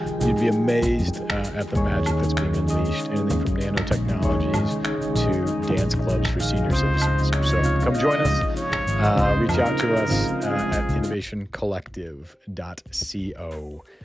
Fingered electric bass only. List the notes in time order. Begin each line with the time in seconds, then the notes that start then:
0.21 C2
0.99 F2
1.75 D#2
3.30 D#2
3.92 A#1
4.23 D#2
4.54 G#2
5.16 A#1
5.77 A#1
6.70 C#2
8.25 C#2
8.87 G#1
9.18 C#2
9.49 F2
10.11 G#1
10.89 C#2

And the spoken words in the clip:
You'd be amazed uh, at the magic that's being unleashed, anything from nanotechnologies to dance clubs for senior citizens. So come join us. Uh, reach out to us uh, at innovationcollective.co.